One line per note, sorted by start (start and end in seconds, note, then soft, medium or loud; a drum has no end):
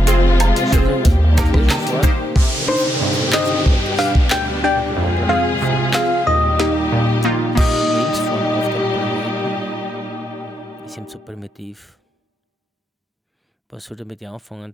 0.00 0.52 F1 loud
0.00 1.04 C3 medium
0.00 1.04 F3 medium
0.00 1.04 G#3 medium
0.00 1.04 F4 loud
0.07 0.20 C4 medium
0.07 0.20 F4 medium
0.07 0.21 G#4 medium
0.07 0.21 C5 loud
0.07 closed hi-hat medium
0.07 cabasa medium
0.40 closed hi-hat medium
0.40 high woodblock medium
0.56 closed hi-hat medium
0.72 0.87 F1 loud
0.72 0.85 C4 medium
0.72 0.86 F4 medium
0.72 0.86 G#4 medium
0.72 0.86 C5 loud
0.72 kick loud
0.72 closed hi-hat medium
0.72 cabasa medium
1.05 1.50 D#2 loud
1.05 2.34 D#3 medium
1.05 2.34 G3 medium
1.05 2.34 A#3 medium
1.05 2.34 G4 medium
1.05 kick medium
1.05 closed hi-hat medium
1.37 1.51 A#3 medium
1.37 1.51 D#4 medium
1.37 1.51 G4 medium
1.37 1.51 A#4 loud
1.37 kick loud
1.37 snare medium
1.37 closed hi-hat medium
1.37 cabasa medium
1.37 high woodblock medium
1.54 1.69 C2 medium
1.54 kick loud
1.54 cross-stick medium
1.70 snare loud
1.70 clap medium
1.70 closed hi-hat medium
1.70 high woodblock medium
1.87 closed hi-hat medium
2.03 2.16 A#3 medium
2.03 2.16 D#4 medium
2.03 2.16 G4 medium
2.03 2.16 C5 loud
2.03 kick loud
2.03 closed hi-hat medium
2.03 cabasa medium
2.36 2.84 C3 medium
2.36 3.65 C3 medium
2.36 3.65 D3 medium
2.36 3.65 D#3 medium
2.36 4.94 G4 medium
2.36 kick loud
2.36 downlifter medium
2.68 2.81 D4 medium
2.68 2.81 D#4 medium
2.68 2.82 C5 medium
3.01 3.49 G2 medium
3.33 3.46 D4 medium
3.33 3.47 D#4 medium
3.33 3.47 C5 medium
3.33 3.62 D#5 medium
3.33 snare loud
3.33 clap medium
3.66 4.15 G2 medium
3.66 4.95 B2 medium
3.66 4.95 G3 medium
3.66 4.95 D4 medium
3.66 kick medium
3.98 4.12 D4 medium
3.98 4.12 G4 medium
3.98 4.12 B4 medium
3.98 4.13 F5 medium
3.98 snare medium
4.15 kick medium
4.31 4.80 D2 medium
4.31 4.45 G5 medium
4.31 snare loud
4.31 clap medium
4.64 4.77 D4 medium
4.64 4.77 G4 medium
4.64 4.77 D5 medium
4.64 4.78 G5 medium
4.96 5.45 F2 medium
4.96 6.26 C3 medium
4.96 6.26 G#3 medium
4.96 6.26 F4 medium
4.96 6.26 G#4 medium
5.29 5.42 C4 medium
5.29 5.42 F4 medium
5.29 5.42 G#4 medium
5.29 5.43 F5 medium
5.62 6.10 C3 medium
5.94 6.07 C4 medium
5.94 6.07 F4 medium
5.94 6.08 G#4 medium
5.94 6.22 F5 medium
5.94 snare loud
5.94 clap medium
6.27 6.75 D#2 medium
6.27 7.56 A#2 medium
6.27 7.56 G3 medium
6.27 7.56 D#4 medium
6.27 7.56 G4 medium
6.27 6.73 D#5 loud
6.59 6.72 A#3 medium
6.59 6.73 D#4 medium
6.59 6.73 G4 medium
6.59 snare medium
6.92 7.41 A#2 medium
7.24 7.38 A#3 medium
7.24 7.38 D#4 medium
7.24 7.38 F4 loud
7.55 10.94 A#2 medium
7.55 10.94 G3 medium
7.55 11.63 A#3 medium
7.55 10.94 D#4 medium
7.55 11.64 D#4 medium
7.55 10.94 G4 medium
7.55 11.65 G4 medium
7.55 9.49 D#5 loud
7.55 kick loud
7.55 crash medium